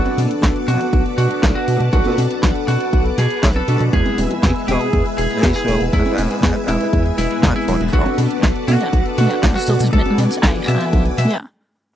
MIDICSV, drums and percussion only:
0, 0, Header, 1, 2, 480
1, 0, Start_track
1, 0, Tempo, 500000
1, 1854, Time_signature, 4, 2, 24, 8
1, 10926, End_track
2, 0, Start_track
2, 0, Title_t, "Drums"
2, 55, Note_on_c, 9, 42, 26
2, 55, Note_on_c, 9, 63, 76
2, 151, Note_off_c, 9, 42, 0
2, 151, Note_off_c, 9, 63, 0
2, 175, Note_on_c, 9, 46, 99
2, 175, Note_on_c, 9, 63, 79
2, 271, Note_off_c, 9, 46, 0
2, 271, Note_off_c, 9, 63, 0
2, 296, Note_on_c, 9, 42, 54
2, 392, Note_off_c, 9, 42, 0
2, 413, Note_on_c, 9, 36, 124
2, 415, Note_on_c, 9, 38, 126
2, 415, Note_on_c, 9, 39, 107
2, 415, Note_on_c, 9, 42, 53
2, 509, Note_off_c, 9, 36, 0
2, 511, Note_off_c, 9, 38, 0
2, 511, Note_off_c, 9, 39, 0
2, 511, Note_off_c, 9, 42, 0
2, 536, Note_on_c, 9, 42, 26
2, 632, Note_off_c, 9, 42, 0
2, 655, Note_on_c, 9, 46, 103
2, 655, Note_on_c, 9, 63, 77
2, 751, Note_off_c, 9, 46, 0
2, 751, Note_off_c, 9, 63, 0
2, 775, Note_on_c, 9, 42, 52
2, 871, Note_off_c, 9, 42, 0
2, 892, Note_on_c, 9, 36, 125
2, 894, Note_on_c, 9, 42, 51
2, 988, Note_off_c, 9, 36, 0
2, 990, Note_off_c, 9, 42, 0
2, 1015, Note_on_c, 9, 42, 25
2, 1111, Note_off_c, 9, 42, 0
2, 1134, Note_on_c, 9, 46, 100
2, 1230, Note_off_c, 9, 46, 0
2, 1255, Note_on_c, 9, 42, 54
2, 1351, Note_off_c, 9, 42, 0
2, 1373, Note_on_c, 9, 36, 119
2, 1374, Note_on_c, 9, 38, 126
2, 1374, Note_on_c, 9, 39, 110
2, 1374, Note_on_c, 9, 42, 51
2, 1469, Note_off_c, 9, 36, 0
2, 1470, Note_off_c, 9, 38, 0
2, 1470, Note_off_c, 9, 39, 0
2, 1470, Note_off_c, 9, 42, 0
2, 1494, Note_on_c, 9, 42, 26
2, 1590, Note_off_c, 9, 42, 0
2, 1612, Note_on_c, 9, 46, 99
2, 1708, Note_off_c, 9, 46, 0
2, 1732, Note_on_c, 9, 42, 49
2, 1828, Note_off_c, 9, 42, 0
2, 1852, Note_on_c, 9, 42, 51
2, 1853, Note_on_c, 9, 36, 120
2, 1948, Note_off_c, 9, 42, 0
2, 1949, Note_off_c, 9, 36, 0
2, 1972, Note_on_c, 9, 42, 25
2, 1972, Note_on_c, 9, 63, 80
2, 2068, Note_off_c, 9, 42, 0
2, 2068, Note_off_c, 9, 63, 0
2, 2094, Note_on_c, 9, 46, 102
2, 2094, Note_on_c, 9, 63, 78
2, 2190, Note_off_c, 9, 46, 0
2, 2190, Note_off_c, 9, 63, 0
2, 2214, Note_on_c, 9, 42, 52
2, 2310, Note_off_c, 9, 42, 0
2, 2332, Note_on_c, 9, 38, 127
2, 2332, Note_on_c, 9, 39, 101
2, 2332, Note_on_c, 9, 42, 52
2, 2333, Note_on_c, 9, 36, 121
2, 2428, Note_off_c, 9, 38, 0
2, 2428, Note_off_c, 9, 39, 0
2, 2428, Note_off_c, 9, 42, 0
2, 2429, Note_off_c, 9, 36, 0
2, 2453, Note_on_c, 9, 42, 26
2, 2549, Note_off_c, 9, 42, 0
2, 2573, Note_on_c, 9, 46, 99
2, 2573, Note_on_c, 9, 63, 80
2, 2669, Note_off_c, 9, 46, 0
2, 2669, Note_off_c, 9, 63, 0
2, 2693, Note_on_c, 9, 42, 49
2, 2789, Note_off_c, 9, 42, 0
2, 2813, Note_on_c, 9, 36, 121
2, 2814, Note_on_c, 9, 42, 50
2, 2909, Note_off_c, 9, 36, 0
2, 2910, Note_off_c, 9, 42, 0
2, 2934, Note_on_c, 9, 42, 24
2, 3030, Note_off_c, 9, 42, 0
2, 3052, Note_on_c, 9, 38, 63
2, 3052, Note_on_c, 9, 46, 97
2, 3148, Note_off_c, 9, 38, 0
2, 3148, Note_off_c, 9, 46, 0
2, 3172, Note_on_c, 9, 42, 50
2, 3268, Note_off_c, 9, 42, 0
2, 3292, Note_on_c, 9, 38, 120
2, 3292, Note_on_c, 9, 39, 102
2, 3292, Note_on_c, 9, 46, 61
2, 3293, Note_on_c, 9, 36, 118
2, 3388, Note_off_c, 9, 38, 0
2, 3388, Note_off_c, 9, 39, 0
2, 3388, Note_off_c, 9, 46, 0
2, 3389, Note_off_c, 9, 36, 0
2, 3413, Note_on_c, 9, 42, 26
2, 3413, Note_on_c, 9, 63, 66
2, 3509, Note_off_c, 9, 42, 0
2, 3509, Note_off_c, 9, 63, 0
2, 3533, Note_on_c, 9, 46, 101
2, 3629, Note_off_c, 9, 46, 0
2, 3654, Note_on_c, 9, 42, 49
2, 3750, Note_off_c, 9, 42, 0
2, 3773, Note_on_c, 9, 36, 118
2, 3775, Note_on_c, 9, 42, 50
2, 3869, Note_off_c, 9, 36, 0
2, 3871, Note_off_c, 9, 42, 0
2, 3894, Note_on_c, 9, 42, 25
2, 3894, Note_on_c, 9, 63, 84
2, 3990, Note_off_c, 9, 42, 0
2, 3990, Note_off_c, 9, 63, 0
2, 4014, Note_on_c, 9, 46, 105
2, 4014, Note_on_c, 9, 63, 82
2, 4110, Note_off_c, 9, 46, 0
2, 4110, Note_off_c, 9, 63, 0
2, 4135, Note_on_c, 9, 42, 50
2, 4231, Note_off_c, 9, 42, 0
2, 4253, Note_on_c, 9, 36, 118
2, 4255, Note_on_c, 9, 38, 122
2, 4255, Note_on_c, 9, 39, 98
2, 4255, Note_on_c, 9, 42, 51
2, 4349, Note_off_c, 9, 36, 0
2, 4351, Note_off_c, 9, 38, 0
2, 4351, Note_off_c, 9, 39, 0
2, 4351, Note_off_c, 9, 42, 0
2, 4375, Note_on_c, 9, 42, 27
2, 4471, Note_off_c, 9, 42, 0
2, 4495, Note_on_c, 9, 46, 111
2, 4495, Note_on_c, 9, 63, 82
2, 4591, Note_off_c, 9, 46, 0
2, 4591, Note_off_c, 9, 63, 0
2, 4615, Note_on_c, 9, 42, 49
2, 4711, Note_off_c, 9, 42, 0
2, 4733, Note_on_c, 9, 36, 112
2, 4734, Note_on_c, 9, 42, 50
2, 4829, Note_off_c, 9, 36, 0
2, 4830, Note_off_c, 9, 42, 0
2, 4854, Note_on_c, 9, 42, 26
2, 4950, Note_off_c, 9, 42, 0
2, 4974, Note_on_c, 9, 46, 106
2, 5070, Note_off_c, 9, 46, 0
2, 5094, Note_on_c, 9, 42, 50
2, 5190, Note_off_c, 9, 42, 0
2, 5214, Note_on_c, 9, 36, 120
2, 5214, Note_on_c, 9, 38, 126
2, 5214, Note_on_c, 9, 39, 95
2, 5214, Note_on_c, 9, 42, 51
2, 5310, Note_off_c, 9, 36, 0
2, 5310, Note_off_c, 9, 38, 0
2, 5310, Note_off_c, 9, 39, 0
2, 5310, Note_off_c, 9, 42, 0
2, 5335, Note_on_c, 9, 42, 26
2, 5431, Note_off_c, 9, 42, 0
2, 5453, Note_on_c, 9, 46, 103
2, 5549, Note_off_c, 9, 46, 0
2, 5575, Note_on_c, 9, 42, 48
2, 5671, Note_off_c, 9, 42, 0
2, 5693, Note_on_c, 9, 36, 115
2, 5694, Note_on_c, 9, 42, 54
2, 5789, Note_off_c, 9, 36, 0
2, 5790, Note_off_c, 9, 42, 0
2, 5815, Note_on_c, 9, 42, 27
2, 5815, Note_on_c, 9, 63, 82
2, 5911, Note_off_c, 9, 42, 0
2, 5911, Note_off_c, 9, 63, 0
2, 5934, Note_on_c, 9, 46, 107
2, 5934, Note_on_c, 9, 63, 82
2, 6030, Note_off_c, 9, 46, 0
2, 6030, Note_off_c, 9, 63, 0
2, 6054, Note_on_c, 9, 42, 55
2, 6150, Note_off_c, 9, 42, 0
2, 6173, Note_on_c, 9, 36, 112
2, 6175, Note_on_c, 9, 38, 123
2, 6175, Note_on_c, 9, 39, 101
2, 6175, Note_on_c, 9, 42, 55
2, 6269, Note_off_c, 9, 36, 0
2, 6271, Note_off_c, 9, 38, 0
2, 6271, Note_off_c, 9, 39, 0
2, 6271, Note_off_c, 9, 42, 0
2, 6295, Note_on_c, 9, 42, 27
2, 6391, Note_off_c, 9, 42, 0
2, 6413, Note_on_c, 9, 46, 108
2, 6413, Note_on_c, 9, 63, 84
2, 6509, Note_off_c, 9, 46, 0
2, 6509, Note_off_c, 9, 63, 0
2, 6533, Note_on_c, 9, 42, 51
2, 6629, Note_off_c, 9, 42, 0
2, 6653, Note_on_c, 9, 36, 114
2, 6654, Note_on_c, 9, 42, 52
2, 6749, Note_off_c, 9, 36, 0
2, 6750, Note_off_c, 9, 42, 0
2, 6774, Note_on_c, 9, 42, 27
2, 6870, Note_off_c, 9, 42, 0
2, 6894, Note_on_c, 9, 38, 57
2, 6894, Note_on_c, 9, 46, 109
2, 6990, Note_off_c, 9, 38, 0
2, 6990, Note_off_c, 9, 46, 0
2, 7015, Note_on_c, 9, 42, 54
2, 7111, Note_off_c, 9, 42, 0
2, 7133, Note_on_c, 9, 36, 113
2, 7134, Note_on_c, 9, 38, 120
2, 7134, Note_on_c, 9, 39, 96
2, 7134, Note_on_c, 9, 46, 63
2, 7229, Note_off_c, 9, 36, 0
2, 7230, Note_off_c, 9, 38, 0
2, 7230, Note_off_c, 9, 39, 0
2, 7230, Note_off_c, 9, 46, 0
2, 7255, Note_on_c, 9, 42, 27
2, 7255, Note_on_c, 9, 63, 66
2, 7351, Note_off_c, 9, 42, 0
2, 7351, Note_off_c, 9, 63, 0
2, 7373, Note_on_c, 9, 46, 113
2, 7469, Note_off_c, 9, 46, 0
2, 7494, Note_on_c, 9, 42, 53
2, 7590, Note_off_c, 9, 42, 0
2, 7613, Note_on_c, 9, 36, 111
2, 7614, Note_on_c, 9, 42, 54
2, 7709, Note_off_c, 9, 36, 0
2, 7710, Note_off_c, 9, 42, 0
2, 7734, Note_on_c, 9, 42, 27
2, 7734, Note_on_c, 9, 63, 79
2, 7830, Note_off_c, 9, 42, 0
2, 7830, Note_off_c, 9, 63, 0
2, 7854, Note_on_c, 9, 46, 107
2, 7854, Note_on_c, 9, 63, 82
2, 7950, Note_off_c, 9, 46, 0
2, 7950, Note_off_c, 9, 63, 0
2, 7974, Note_on_c, 9, 42, 57
2, 8070, Note_off_c, 9, 42, 0
2, 8093, Note_on_c, 9, 36, 112
2, 8094, Note_on_c, 9, 38, 114
2, 8094, Note_on_c, 9, 39, 104
2, 8094, Note_on_c, 9, 42, 55
2, 8189, Note_off_c, 9, 36, 0
2, 8190, Note_off_c, 9, 38, 0
2, 8190, Note_off_c, 9, 39, 0
2, 8190, Note_off_c, 9, 42, 0
2, 8215, Note_on_c, 9, 42, 30
2, 8311, Note_off_c, 9, 42, 0
2, 8334, Note_on_c, 9, 46, 108
2, 8334, Note_on_c, 9, 63, 82
2, 8430, Note_off_c, 9, 46, 0
2, 8430, Note_off_c, 9, 63, 0
2, 8454, Note_on_c, 9, 42, 51
2, 8550, Note_off_c, 9, 42, 0
2, 8573, Note_on_c, 9, 36, 112
2, 8575, Note_on_c, 9, 42, 57
2, 8669, Note_off_c, 9, 36, 0
2, 8671, Note_off_c, 9, 42, 0
2, 8694, Note_on_c, 9, 42, 27
2, 8790, Note_off_c, 9, 42, 0
2, 8812, Note_on_c, 9, 46, 110
2, 8908, Note_off_c, 9, 46, 0
2, 8934, Note_on_c, 9, 42, 54
2, 9030, Note_off_c, 9, 42, 0
2, 9053, Note_on_c, 9, 36, 110
2, 9053, Note_on_c, 9, 38, 113
2, 9053, Note_on_c, 9, 39, 100
2, 9053, Note_on_c, 9, 42, 57
2, 9149, Note_off_c, 9, 36, 0
2, 9149, Note_off_c, 9, 38, 0
2, 9149, Note_off_c, 9, 39, 0
2, 9149, Note_off_c, 9, 42, 0
2, 9173, Note_on_c, 9, 42, 28
2, 9269, Note_off_c, 9, 42, 0
2, 9292, Note_on_c, 9, 46, 111
2, 9388, Note_off_c, 9, 46, 0
2, 9413, Note_on_c, 9, 42, 54
2, 9509, Note_off_c, 9, 42, 0
2, 9532, Note_on_c, 9, 42, 57
2, 9533, Note_on_c, 9, 36, 111
2, 9628, Note_off_c, 9, 42, 0
2, 9629, Note_off_c, 9, 36, 0
2, 9654, Note_on_c, 9, 42, 28
2, 9654, Note_on_c, 9, 63, 78
2, 9750, Note_off_c, 9, 42, 0
2, 9750, Note_off_c, 9, 63, 0
2, 9775, Note_on_c, 9, 46, 109
2, 9775, Note_on_c, 9, 63, 76
2, 9871, Note_off_c, 9, 46, 0
2, 9871, Note_off_c, 9, 63, 0
2, 9895, Note_on_c, 9, 42, 59
2, 9991, Note_off_c, 9, 42, 0
2, 10013, Note_on_c, 9, 36, 114
2, 10015, Note_on_c, 9, 38, 120
2, 10015, Note_on_c, 9, 39, 102
2, 10015, Note_on_c, 9, 42, 56
2, 10109, Note_off_c, 9, 36, 0
2, 10111, Note_off_c, 9, 38, 0
2, 10111, Note_off_c, 9, 39, 0
2, 10111, Note_off_c, 9, 42, 0
2, 10134, Note_on_c, 9, 42, 29
2, 10230, Note_off_c, 9, 42, 0
2, 10255, Note_on_c, 9, 46, 112
2, 10255, Note_on_c, 9, 63, 76
2, 10351, Note_off_c, 9, 46, 0
2, 10351, Note_off_c, 9, 63, 0
2, 10374, Note_on_c, 9, 42, 54
2, 10470, Note_off_c, 9, 42, 0
2, 10493, Note_on_c, 9, 36, 118
2, 10493, Note_on_c, 9, 42, 56
2, 10589, Note_off_c, 9, 36, 0
2, 10589, Note_off_c, 9, 42, 0
2, 10613, Note_on_c, 9, 42, 28
2, 10709, Note_off_c, 9, 42, 0
2, 10733, Note_on_c, 9, 38, 58
2, 10733, Note_on_c, 9, 46, 106
2, 10829, Note_off_c, 9, 38, 0
2, 10829, Note_off_c, 9, 46, 0
2, 10853, Note_on_c, 9, 42, 56
2, 10926, Note_off_c, 9, 42, 0
2, 10926, End_track
0, 0, End_of_file